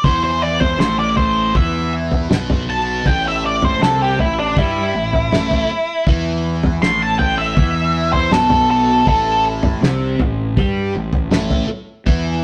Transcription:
0.04 E2 E3 E4 C5, kick, floor tom
0.24 C5
0.42 D5
0.60 C5, floor tom, mid tom
0.79 A1 A2 A3 C5, snare
0.99 D5
1.17 C5, floor tom
1.55 E2 E3 E4 E5, kick, floor tom
2.12 floor tom
2.31 B1 B2 B3, snare, mid tom
2.50 floor tom, mid tom
2.70 A5
3.06 A1 A2 A3 G5, kick, floor tom
3.28 E5
3.46 D5
3.62 C5, floor tom, mid tom
3.81 C2 C3 C4 A4, snare
4.02 G4
4.19 A1 A2 E4, floor tom
4.39 D4
4.56 G2 G3 E4 G4, kick, floor tom
4.95 A1 A2
5.13 floor tom
5.32 A1 A2 A3, snare, mid tom
5.51 floor tom
5.69 muted fingered electric bass stroke, muted distorted electric guitar stroke
6.07 E2 E3 E4, kick, floor tom
6.63 floor tom, mid tom
6.82 A1 A2 A3 C6, snare
7.02 A5
7.19 G5, floor tom
7.38 E5
7.57 E2 E3 E4, kick, floor tom
8.13 C5, floor tom
8.31 B1 B2 B3 A4, snare, mid tom
8.50 floor tom, mid tom
8.71 A4
9.06 A1 A2 A3 A4, kick, floor tom
9.63 floor tom, mid tom
9.81 C2 C3 C4, snare
10.19 A1 A2, floor tom
10.57 G2 G3 G4, kick, floor tom
10.95 A1 A2
11.13 floor tom
11.31 A1 A2 A3, snare, mid tom
11.50 floor tom
11.69 muted distorted electric guitar stroke, muted fingered electric bass stroke
12.06 E2 E3 E4, kick, floor tom

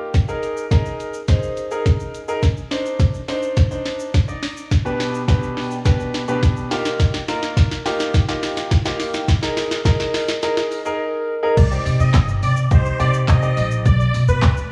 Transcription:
Already playing: A#3 D#4 F4 G4
0.14 kick, snare, closed hi-hat, shaker
0.28 D#4 G#4 A#4, shaker
0.43 closed hi-hat, shaker
0.57 shaker
0.71 D#4 G#4 A#4, kick, snare, closed hi-hat, shaker
0.86 shaker
1.00 closed hi-hat, shaker
1.14 shaker
1.28 D#4 G#4 C5, kick, snare, closed hi-hat, shaker
1.43 shaker
1.57 closed hi-hat, shaker
1.71 D#4 G#4 A#4, shaker
1.86 kick, snare, closed hi-hat, shaker
2.00 shaker
2.15 closed hi-hat, shaker
2.28 D#4 G#4 A#4, shaker
2.43 kick, snare, closed hi-hat, shaker
2.57 shaker
2.71 D4 D#4 C5, snare, open hi-hat, shaker
2.86 shaker
3.00 kick, snare, closed hi-hat, shaker
3.14 shaker
3.28 D4 D#4 C5, snare, open hi-hat, shaker
3.43 shaker
3.57 kick, snare, closed hi-hat, shaker
3.71 D4 D#4 C5, shaker
3.86 snare, open hi-hat, shaker
4.00 shaker
4.14 kick, snare, closed hi-hat, shaker
4.28 D#4 D5 D#5, shaker
4.43 snare, open hi-hat, shaker
4.57 shaker
4.71 kick, snare, closed hi-hat, shaker
4.85 B2 D4 G4 B4, shaker
5.00 snare, open hi-hat, shaker
5.14 shaker
5.28 B2 D4 G4 B4, kick, snare, closed hi-hat, shaker
5.43 shaker
5.57 snare, open hi-hat, shaker
5.71 shaker
5.85 B2 D4 G4 B4, kick, snare, closed hi-hat, shaker
6.00 shaker
6.14 snare, open hi-hat, shaker
6.28 B2 D4 G4 B4, shaker
6.43 kick, snare, closed hi-hat, shaker
6.57 shaker
6.71 A#3 D#4 F4 G4, snare, open hi-hat, shaker
6.85 snare, shaker
7.00 kick, snare, closed hi-hat, shaker
7.14 snare, shaker
7.28 A#3 D#4 F4 A#4, snare, open hi-hat, shaker
7.43 snare, shaker
7.57 kick, snare, closed hi-hat, shaker
7.71 snare, shaker
7.85 A#3 D#4 F4 G4, snare, open hi-hat, shaker
8.00 snare, shaker
8.14 kick, snare, closed hi-hat, shaker
8.28 A#3 D#4 F4 G4, snare, shaker
8.43 snare, open hi-hat, shaker
8.57 snare, shaker
8.71 kick, snare, closed hi-hat, shaker
8.85 A#3 D#4 F4 G4, snare, shaker
9.00 snare, open hi-hat, shaker
9.14 snare, shaker
9.28 kick, snare, closed hi-hat, shaker
9.42 D#4 G#4 A#4, snare, shaker
9.57 snare, open hi-hat, shaker
9.71 snare, shaker
9.85 D#4 G#4 A#4, kick, snare, closed hi-hat, shaker
10.00 snare, shaker
10.14 snare, open hi-hat, shaker
10.28 snare, shaker
10.42 D#4 G#4 A#4, snare, closed hi-hat, shaker
10.57 snare, shaker
10.71 open hi-hat, shaker
10.85 D#4 G#4 A#4, shaker
11.43 D#4 G#4 A#4
11.57 C2 D5, kick, closed hi-hat, crash, shaker
11.71 D#4 G4 C5 D5, shaker
11.86 C3, open hi-hat, shaker
12.00 C3 D#5, shaker
12.14 G1, kick, snare, clap, closed hi-hat, shaker
12.28 shaker
12.43 C3 D5, open hi-hat, shaker
12.57 shaker
12.71 C2 D#4 G4 C5 D#5, kick, closed hi-hat, shaker
12.86 shaker
12.99 C3 D#4 G4 C5 D5, open hi-hat, shaker
13.14 shaker
13.28 C3 D#4 G4 C5 D5 D#5, kick, snare, clap, closed hi-hat, shaker
13.42 D#4 G4 C5 D5, shaker
13.57 A#1, open hi-hat, shaker
13.71 shaker
13.86 B1 D5, kick, closed hi-hat, shaker
14.00 shaker
14.14 B2, open hi-hat, shaker
14.28 B2 B4, shaker
14.42 D2, kick, snare, clap, closed hi-hat, shaker
14.57 shaker

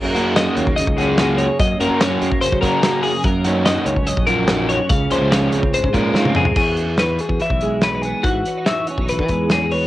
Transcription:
Already playing: F#2 F#3 A#3 A#4
0.00 D#4 G#4
0.15 F#3 A#3 C#4 F#4, closed hi-hat
0.36 F#3 A#3 C#4 F#4 D#5, snare, closed hi-hat
0.56 D#2 A#3 C#5, closed hi-hat
0.67 kick
0.76 C#3 D#5, closed hi-hat
0.87 C#2, kick
0.97 F#3 A#3 C#4 F#4 G#4, closed hi-hat
1.10 D#4
1.18 F#3 A#3 C#4 F#4, snare, closed hi-hat
1.38 G#4 C#5, closed hi-hat
1.59 F#2 D#5, kick, closed hi-hat
1.80 F#2 F#3 A#3 C#4 F#4 A#4, closed hi-hat
1.90 F#2
2.01 F#3 A#3 C#4 F#4 C#5, snare, closed hi-hat
2.22 F#2 A#3, closed hi-hat
2.32 kick
2.42 C#3 C5, closed hi-hat
2.52 F#3, kick
2.61 F#3 A#3 C#4 F#4 A#4, kick, closed hi-hat
2.74 D#4
2.83 F#3 A#3 C#4 F#4, snare, closed hi-hat
3.03 G#4, open hi-hat
3.24 F#2 A#4, kick, closed hi-hat
3.45 F#3 A#3 C#4 D#4 F#4, closed hi-hat
3.66 F#3 A#3 D#4 F#4 D#5, snare, closed hi-hat
3.86 C#2 C#4 C#5, closed hi-hat
3.97 kick
4.07 F#2 D#5, closed hi-hat
4.17 A#1, kick
4.27 F#3 A#3 D#4 F4 F#4 A#4, closed hi-hat
4.48 F#3 A#3 C#4 D#4 F#4, snare, closed hi-hat
4.69 F#4 C#5, closed hi-hat
4.89 C#2 C#3 F5, kick, closed hi-hat
5.10 C#2 F3 G#3 A#3 C#4 F4 C5, closed hi-hat
5.21 C#2 C4
5.31 F3 G#3 C#4 F4 C#5, snare, closed hi-hat
5.52 C#2 C4, closed hi-hat
5.63 kick
5.74 G#2 C5, closed hi-hat
5.83 C#3, kick
5.93 A#2 F3 G#3 C#4 F4 A#4, kick, closed hi-hat
6.14 G#2 F3 G#3 A#3 C#4 F4, snare
6.25 C4, high tom
6.35 F2 G#4, mid tom
6.39 A#4
6.45 floor tom
6.56 E2 E3 F#4 G#4, kick, crash
6.77 C#4, closed hi-hat
6.89 D#4
6.98 F#4 B4, snare, closed hi-hat
7.19 G#4, closed hi-hat
7.29 E2, kick
7.40 E3 E5, closed hi-hat
7.50 B1, kick
7.61 G#3, closed hi-hat
7.82 C#4 B4, snare, closed hi-hat
7.95 D#4
8.02 B3 G#4, closed hi-hat
8.23 G#2 E3 F#4, kick, closed hi-hat
8.45 C#4, closed hi-hat
8.57 D#4
8.66 F#4 E5, snare, closed hi-hat
8.87 C#4 C#5, closed hi-hat
8.98 B1 D#4, kick
9.08 E3 B4, closed hi-hat
9.19 E3, kick
9.28 E2 G#3, kick, closed hi-hat
9.49 C#4 G#4, snare, closed hi-hat
9.63 D#4
9.71 B3 C#5, open hi-hat

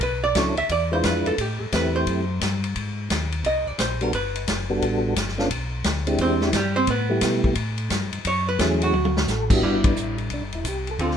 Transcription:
0.01 B1 B4, kick, ride
0.24 D5
0.35 C#2 F#3 C#4 D4 E4 A4 C#5, kick, snare, hi-hat pedal, ride
0.57 C#2 E5, ride
0.69 E2 D5, kick, ride
0.92 G#3 D4 E4 F4 B4 C5
1.03 F2 B4, kick, snare, hi-hat pedal, ride
1.26 F2 A4, ride
1.38 A2 G4, kick, ride
1.61 A2 A4
1.72 E2 A3 C4 E4 G4 B4, kick, snare, hi-hat pedal, ride
1.96 C5
2.07 F#2, kick, ride
2.41 G2, kick, snare, hi-hat pedal, ride
2.64 ride
2.76 G#2, kick, ride
3.10 D#2, kick, snare, hi-hat pedal, ride
3.32 ride
3.44 C2 D#5, kick, ride
3.67 C2 D5
3.78 A#1 C5, kick, snare, hi-hat pedal, ride
4.01 G3 B3 D4 F#4 A4 A#4, ride
4.13 G1 B4, kick, ride
4.35 ride
4.48 F#1, kick, snare, hi-hat pedal, ride
4.70 G3 B3 D4 F#4 A4
4.82 A1, kick, ride
5.16 G1, kick, snare, hi-hat pedal, ride
5.28 snare
5.38 B3 C#4 D4 F4 A4, snare
5.50 B1, kick, ride
5.84 D2, kick, snare, hi-hat pedal, ride
6.07 G#3 C4 D4 E4 G4, ride
6.18 E2 C4 C5, kick, ride
6.41 E3 E4, snare
6.53 G2 G3 G4, kick, snare, hi-hat pedal, ride
6.76 C4 C5
6.87 A2 B3 B4, kick, ride
7.10 G3 A3 B3 E4 G4
7.21 B2, kick, snare, hi-hat pedal, ride
7.44 kick
7.55 A2, kick, ride
7.78 ride
7.90 G2, kick, snare, hi-hat pedal, ride
8.13 G2, ride
8.25 F#2 C#5, kick, ride
8.49 B4
8.59 E2 F#3 A3 C#4 E4 G#4, kick, snare, hi-hat pedal, ride
8.82 F#4, ride
8.93 D2, high tom
9.05 high tom
9.17 snare
9.28 A1 A4, snare, hi-hat pedal
9.50 G3 B3 D4 E4 F#4 G4, kick, crash
9.62 G1 G3 D4 E4 F#4 B4, kick
9.84 E4, kick, ride
9.96 A1, hi-hat pedal
10.18 ride
10.30 B1 D4, kick, ride
10.42 G1
10.52 E1 E4, ride
10.64 C2 G4, kick, hi-hat pedal, ride
10.87 A4, ride
10.99 D2 D3 C4 F4 A4, kick, ride
11.11 snare

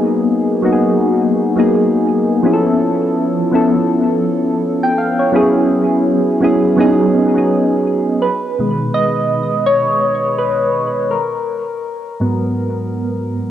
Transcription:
Already playing: F#3 A#3 B3 D#4 G#4
0.62 F#3 A#3 B3 D#4 F#4
0.73 G#4
1.56 F#3 A#3 B3 D#4 G#4
2.43 F3 B3 C#4 E4 G#4
2.53 A4
3.51 F3 B3 C#4 E4 A4
4.83 G5
4.98 F5
5.19 C#5
5.32 F#3 B3 C#4 E4 G#4
6.40 F#3 B3 C#4 E4 G#4
6.77 F#3 B3 C#4 D#4 G#4
7.34 F#3 B3 C#4 D#4 G#4
8.22 B4
8.59 B2 D#3 G#3
8.94 D#5
9.66 C#5
10.38 B4
11.11 A#4
12.20 G#2 F#3 B3

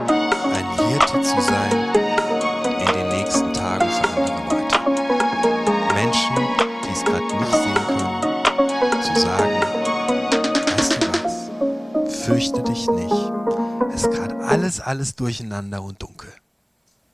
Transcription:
Already playing: F3 G#3 A#3 C#4 F4
0.08 F#1 C#3 D#4 D#5 F#5 A#5 C#6, closed hi-hat
0.32 F#3, cross-stick, open hi-hat
0.44 C#4 C#5
0.55 closed hi-hat
0.78 C#4 D#4 D#5, closed hi-hat
1.01 C#5, clap, closed hi-hat
1.14 C#4 C#5
1.25 C#4 G#5, closed hi-hat
1.37 B3 B4
1.48 A#3, cross-stick, closed hi-hat
1.60 F#1
1.71 F#3 A#3 A#4, closed hi-hat
1.94 D#1 D#3 G#3 G#4 C#5 A#5 D#6, closed hi-hat
2.17 D#1 F#3, cross-stick, open hi-hat
2.30 A#3 A#4
2.41 F1 A#3 C#6, closed hi-hat
2.53 D#1
2.64 D#1 B3 C#4 B4 F#5, closed hi-hat
2.88 F#1 A#3 D#4 A#4, clap, closed hi-hat
3.10 D#1 C#4, closed hi-hat
3.19 closed hi-hat
3.26 closed hi-hat
3.34 D#2 A#3 C#4 C#5, closed hi-hat
3.57 C#1 F#3, closed hi-hat
3.70 D#1
3.80 A#1 F3 F4 F5 G#5 A#5 C#6, closed hi-hat
4.04 G#3, cross-stick, open hi-hat
4.17 C#4 C#5
4.27 closed hi-hat
4.50 C#4 D#4 D#5, closed hi-hat
4.73 F4, clap, closed hi-hat
4.86 C#4 C#5
4.97 C#4 G#5, closed hi-hat
5.09 B3 B4
5.20 A#3, cross-stick, closed hi-hat
5.32 A#1
5.43 G#3 A#3 A#4, closed hi-hat
5.66 A#1 F3 G#3 G#4 A#5, closed hi-hat
5.89 A#1 G#3, cross-stick, closed hi-hat
6.02 A#3 A#4
6.13 A#3 C#6, closed hi-hat
6.36 A#1 B3 C#4 B4 B5, closed hi-hat
6.59 A#3 F4 A#4, clap, closed hi-hat
6.83 A#1 C#4, closed hi-hat
7.06 G#3 A#3 G#4, cross-stick, closed hi-hat
7.29 G#3, closed hi-hat
7.42 A#2
7.53 F#1 C#3 D#4 D#5 F#5, closed hi-hat
7.76 F#3, cross-stick, open hi-hat
7.88 C#4 C#5
7.99 closed hi-hat
8.22 C#4 D#4 D#5, closed hi-hat
8.46 C#5, clap, closed hi-hat
8.58 C#4 C#5
8.69 C#4 G#5, closed hi-hat
8.81 B3 B4
8.92 A#3, cross-stick, closed hi-hat
9.04 F#1
9.15 F#3 A#3 A#4, closed hi-hat
9.38 D#1 D#3 G#3 G#4 C#5 F#5 A#5 D#6, closed hi-hat
9.62 D#1 F#3, cross-stick, open hi-hat
9.74 A#3 A#4
9.85 F1 A#3 C#6, closed hi-hat
9.97 D#1
10.08 D#1 B3 C#4 B4 F#5, closed hi-hat
10.32 A#3 D#4 A#4, snare, closed hi-hat
10.44 F#1, snare
10.54 C#4, snare, closed hi-hat
10.63 closed hi-hat
10.67 snare, closed hi-hat
10.78 D#2 A#3 C#4 C#5, snare, closed hi-hat
10.91 snare
11.01 F#3, snare, closed hi-hat
11.14 snare
11.24 F3 F4 F5
11.48 G#3
11.61 C#4 C#5
11.94 C#4 D#4 D#5
12.19 F4
12.30 C#4 C#5
12.41 C#4
12.54 B3 B4
12.64 A#3
12.87 G#3 A#3 A#4
13.11 F3 G#3 G#4
13.34 G#3
13.47 A#3 A#4
13.58 A#3
13.80 B3 C#4 B4
14.03 A#3 F4 A#4
14.27 C#4
14.50 G#3 A#3 G#4

